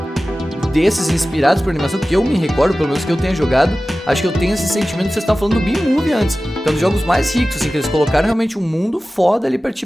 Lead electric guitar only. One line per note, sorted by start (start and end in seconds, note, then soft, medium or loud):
1.79 2.25 B4 medium
2.26 2.31 A4 medium
2.42 2.49 A4 medium
2.49 3.38 G4 medium
3.42 3.64 B4 medium
3.65 4.13 B4 loud
4.12 4.33 D5 medium
4.35 5.24 E5 medium
5.51 5.95 C5 medium
5.98 6.21 B4 medium
6.21 7.14 A4 medium
7.14 7.36 C5 medium
7.37 7.85 C5 loud
7.84 8.07 D5 medium
8.07 8.33 E5 loud